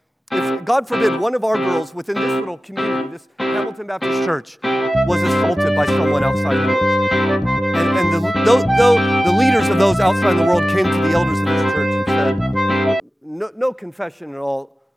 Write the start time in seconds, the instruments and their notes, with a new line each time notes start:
0.31 clean electric guitar C4 E4 G4
0.92 clean electric guitar C4 E4 G4
1.54 clean electric guitar C4 E4 G4
2.16 clean electric guitar C4 E4 G4
2.77 clean electric guitar C4 E4 G4
3.40 clean electric guitar C4 E4 G4
4.02 clean electric guitar C4 E4 G4
4.64 clean electric guitar C4 E4 G4, accordion G5
4.81 accordion E5
4.95 fingered electric bass C2, accordion E5
5.10 fingered electric bass G2, accordion C5
5.25 clean electric guitar C4 E4 G4
5.42 accordion E5
5.57 fingered electric bass G2, accordion D5
5.87 fingered electric bass G2, clean electric guitar C4 E4 G4, accordion C5
6.05 accordion C5
6.18 fingered electric bass C2
6.34 fingered electric bass G2
6.51 clean electric guitar C4 E4 G4, accordion B4
6.67 accordion C5
6.81 fingered electric bass G2
7.11 fingered electric bass G2, clean electric guitar C4 E4 G4
7.29 accordion D5
7.42 fingered electric bass C2, accordion C5
7.57 fingered electric bass G2, accordion C5
7.74 clean electric guitar C4 E4 G4, accordion D5
7.91 accordion C5
8.03 fingered electric bass G2
8.23 accordion E5
8.34 fingered electric bass G2, clean electric guitar C4 E4 G4
8.65 fingered electric bass C2, accordion G5
8.81 fingered electric bass G2
8.97 clean electric guitar C4 E4 G4
9.27 fingered electric bass G2
9.59 fingered electric bass G2, clean electric guitar C4 E4 G4, accordion G5
9.77 accordion E5
9.91 fingered electric bass C2, accordion E5
10.06 fingered electric bass G2, accordion C5
10.22 clean electric guitar C4 E4 G4
10.39 accordion E5
10.53 fingered electric bass G2, accordion D5
10.84 fingered electric bass G2, clean electric guitar C4 E4 G4, accordion C5
11.02 accordion C5
11.15 fingered electric bass C2
11.30 fingered electric bass G2
11.46 clean electric guitar C4 E4 G4, accordion B4
11.63 accordion C5
11.76 fingered electric bass G2
12.07 fingered electric bass G2, clean electric guitar C4 E4 G4, accordion G5
12.25 accordion E5
12.38 fingered electric bass C2, accordion E5
12.53 fingered electric bass G2, accordion C5
12.70 clean electric guitar C4 E4 G4
12.87 accordion E5